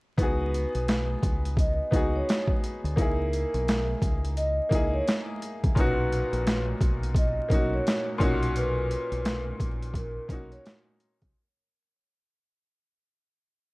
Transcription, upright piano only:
0.17 B3 D#4 F#4
0.23 G#4
1.91 B3 D#4 F#4
1.96 G#4
2.96 A#3 D#4 E4
3.02 G#4
4.69 A#3 D#4 E4
4.75 G#4
5.75 A#2 C#4 D#4
5.80 F#4
7.48 A#3 C#4 D#4
7.54 F#4
8.18 A#2 C#4 D#4
8.23 F#4
10.28 A#3 C#4 D#4
10.33 F#4

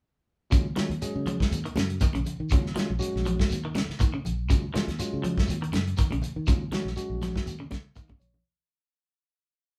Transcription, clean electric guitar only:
0.52 C#3
0.77 D#3
1.27 F3
1.65 D#3
1.77 C#3
2.02 D#3
2.15 C#3
2.52 C#3
2.76 D#3
3.26 F3
3.65 D#3
3.76 C#3
4.00 D#3
4.14 C#3
4.50 C#3
4.74 D#3
5.23 F3
5.62 D#3
5.73 C#3
5.99 D#3
6.12 C#3
6.48 C#3
6.72 D#3
7.23 F3
7.60 C#3
7.72 C#3
7.97 D#3
8.10 C#3

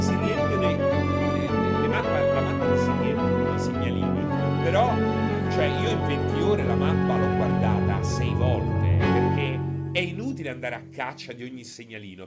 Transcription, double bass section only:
Already playing: F#2
0.37 F#2
0.91 F#2
1.48 F#2
2.05 F#2
2.61 F#2
3.17 F#2
3.73 F#2
4.30 F#2
9.01 F#2

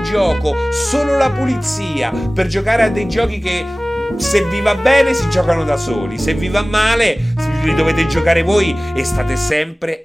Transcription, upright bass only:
Already playing: G#1
0.27 C#2
1.25 G#1
2.12 F#1
2.23 G#1
3.10 C2
3.23 C#2
4.09 muted upright bass stroke
4.22 C#2
5.19 G#1
6.17 F1
7.03 muted upright bass stroke
7.16 A#1
8.14 D#2
9.12 G#1

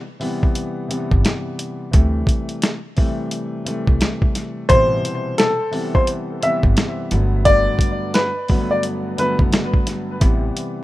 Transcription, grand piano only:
0.20 C3 E3 G3 B3
0.88 C3 E3 G3 B3
1.91 C3 E3 G3 A3
2.96 C3 E3 G3 A3
3.65 C3 E3 G3 A3
4.69 B2 C3 E3 G3
5.71 C3 E3 G3 B3
6.43 C3 E3 G3 B3
7.11 G2 D3 F#3 A3 B3
7.45 G2 D3 F#3 A3 B3
8.49 G2 D3 F#3 A3 B3
9.17 G2 D3 F#3 A3 B3
10.20 C3 E3 G3 B3

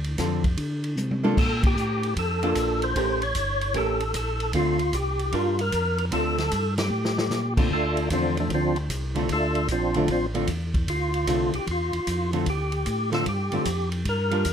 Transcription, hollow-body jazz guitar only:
0.18 D3 C4 F4 A4
1.24 A#3 D4 F4 A4
2.43 A#3 D4 F4 A4
2.96 A3 C#4 G4 A#4
3.74 A3 C#4 G4 A#4
4.54 D3 A3 C4 F4
5.33 G3 D4 F4 A#4
6.11 D3 A3 C4 F4
7.57 D3 A3 C4 F4
8.11 D3 A3 C4 F4
9.15 D3 A3 C4 F4
9.95 D3 A3 C4 F4
10.34 D3 A3 C4 F4
11.27 D3 A3 C4 F4
12.33 D3 A3 C4 F4
13.12 D3 A3 C4 F4
13.53 D3 A3 C4 F4
14.31 G3 D4 F4 A#4

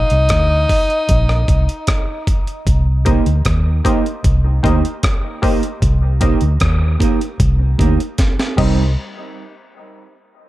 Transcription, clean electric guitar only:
3.06 A#3 D#4 G4 A#4
3.84 A#3 D#4 G4 A#4
4.44 muted clean electric guitar stroke
4.63 A#3 D#4 G4 A#4
5.42 A#3 D#4 G4 A#4
6.20 A#3 D#4 G4 A#4
6.99 A#3 D#4 G4 A#4
7.59 muted clean electric guitar stroke
7.78 A#3 D#4 G4 A#4
8.57 G3 C4 D#4 A#4

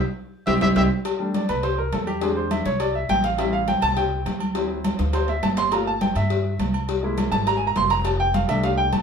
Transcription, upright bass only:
0.47 C2
0.62 C2
0.76 C2
1.49 C2
1.93 E2
2.65 C2
3.09 A1
3.82 C2
4.26 D2
4.99 D2
5.43 G1
6.15 G2
6.59 C2
7.32 G#1
7.76 F1
8.49 C2
8.92 F2

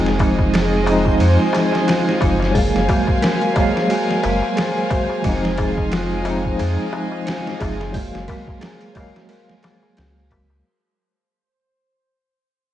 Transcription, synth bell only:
0.19 C5
0.53 G#4
0.87 F4
1.21 C5
1.54 G#4
1.88 F4
2.21 C5
2.54 G#4
2.88 F#4
3.22 A#4
3.56 G#4
3.90 F#4
4.23 A#4
4.56 G#4
4.91 F#4
5.24 C5
5.59 G#4
5.92 F4
6.25 C5
6.59 G#4
6.93 F4
7.26 C5
7.60 G#4
7.94 F#4
8.28 A#4
8.61 G#4
8.95 F#4
9.29 A#4
9.63 G#4
9.97 F#4
10.30 A#4

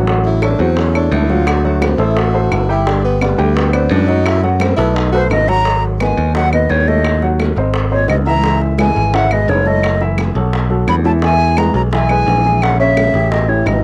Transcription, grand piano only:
0.08 F#3 F#4 F#5
0.42 A3 A4 C#5
0.59 F#3 F#4 F#5
0.95 A3 A4 C#5
1.30 F#3 F#4 F#5
1.65 F#3 F#4 F#5
1.99 A3 A4 C5
2.34 A3 A4 C5
2.69 G3 G4 G5
2.86 G3 G4 G5
3.21 B3 B4 D5
3.38 G3 G4 G5
3.73 B3 B4 D5
4.08 F#3 F#4 F#5
4.43 F#3 F#4 F#5
4.78 A3 A4 B4
5.14 A3 A4 B4
5.48 F#3 F#4 F#5
5.65 F#3 F#4 F#5
6.01 B3 B4 D#5
6.36 F#3 F#4 F#5
6.54 B3 B4 D#5
6.87 A3 A4 C#5
7.22 F#3 F#4 F#5
7.58 C4 C5 D#5
7.92 C4 C5 D#5
8.27 E3 E4 E5
8.45 E3 E4 E5
8.80 G#3 G#4 B4
9.14 E3 E4 E5
9.32 G#3 G#4 B4
9.66 A3 A4 C#5
10.01 E3 E4 E5
10.36 F#3 F#4 A4
10.70 F#3 F#4 A4
11.05 E3 E4 E5
11.23 E3 E4 E5
11.57 G#3 G#4 B4
11.93 E3 E4 E5
12.10 G#3 G#4 B4
12.45 E3 E4 G#4
12.79 C#3 C#4 C#5
13.15 E3 E4 G4
13.48 E3 E4 G4

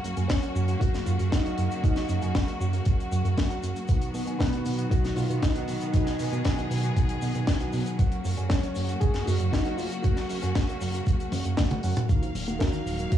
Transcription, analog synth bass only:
0.04 F#2
0.17 F#2
0.30 F#1
0.55 F#2
0.81 F#1
1.07 F#2
1.20 F#2
1.32 F#1
1.58 F#2
1.84 F#1
2.09 F#2
2.22 F#2
2.35 F#1
2.61 F#2
2.86 F#1
3.12 F#2
3.25 F#2
3.38 F#1
3.63 F#2
3.89 B1
4.14 B2
4.27 B2
4.40 B1
4.66 B2
4.91 B1
5.17 B2
5.30 B2
5.43 B1
5.68 B2
5.94 B1
6.20 B2
6.32 B2
6.45 B1
6.71 B2
6.96 B1
7.22 B2
7.35 B2
7.48 B1
7.74 B2
7.99 F#1
8.25 F#2
8.38 F#2
8.50 F#1
8.76 F#2
9.02 F#1
9.27 F#2
9.40 F#2
9.53 F#1
9.79 F#2
10.04 F#1
10.30 F#2
10.43 F#2
10.56 F#1
10.81 F#2
11.07 F#1
11.32 F#2
11.45 F#2
11.58 F#1
11.84 F#2
12.09 D#2
12.35 D#1
12.48 D#1
12.61 D#2
12.86 D#1
13.12 D#2

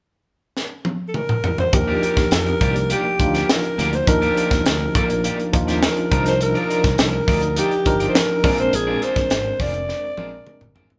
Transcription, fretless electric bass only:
1.73 D#2
2.17 D#2
2.32 F2
2.61 C2
3.20 D2
3.79 D2
4.07 D#2
4.51 D#2
4.66 D2
4.95 A#1
5.54 D#2
6.12 C2
6.84 C2
6.99 C2
7.28 D2
7.86 G1
8.44 A#1
8.73 A#1
9.16 A#1
9.31 G#1
9.60 F1
10.18 A#1
10.62 G1
10.76 G#1
10.90 A1

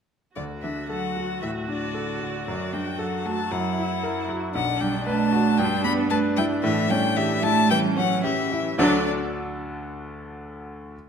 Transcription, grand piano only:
0.36 D2
0.64 D4
0.89 A4
1.17 F#4
1.43 A2
1.68 D4
1.94 A4
2.21 F#4
2.48 F#2
2.73 D4
2.99 A4
3.26 F#4
3.51 F#2
3.78 E4
4.03 A#4
4.29 F#4
4.55 B1
4.81 D4
5.07 B4
5.32 F#4
5.59 G2
5.85 D4
6.11 B4
6.38 E4
6.64 A2
6.91 C#4
7.18 G4
7.44 E4
7.71 E3
7.97 C#4
8.24 G4
8.52 E4
8.79 D2 D3 D4 F#4 A4 F#5

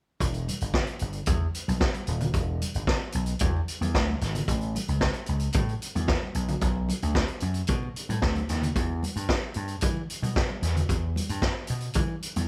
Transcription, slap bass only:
0.20 E1
0.61 G1
1.01 G1
1.27 E2
1.68 B1
2.08 D#1
2.34 E1
2.75 G1
3.15 B1
3.41 E2
3.81 E2
3.95 D2
4.21 G#1
4.48 A1
4.88 C#2
5.29 C#2
5.55 A2
5.95 E2
6.35 B1
6.62 B1
7.03 D2
7.42 F#2
7.69 B2
8.09 A2
8.22 D2
8.49 D#2
8.76 E2
9.16 G2
9.56 G2
9.82 E3
10.23 B2
10.62 E2
10.90 E2
11.30 G2
11.70 B2
11.96 E3
12.36 E2

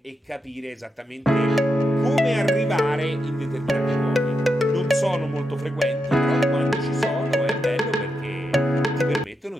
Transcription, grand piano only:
1.26 C#3 A3 E4 G#4
3.68 C#3 A3 F#4 G#4
6.11 C#3 B3 E4 G#4
8.53 C#3 B3 E4 G#4

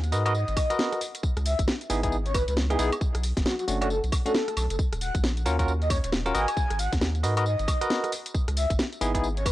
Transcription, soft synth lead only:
0.35 D#5
1.46 E5
2.25 C#5
2.34 B4
2.48 B4
2.70 G#4
2.79 G#4
3.45 F#4
3.59 F#4
3.81 A4
3.90 A4
4.26 A4
4.57 A4
4.70 A4
5.01 F#5
5.81 D#5
5.90 C#5
6.04 C#5
6.35 G#5
6.79 F#5
7.46 D#5
8.57 E5
9.37 C#5
9.46 B4

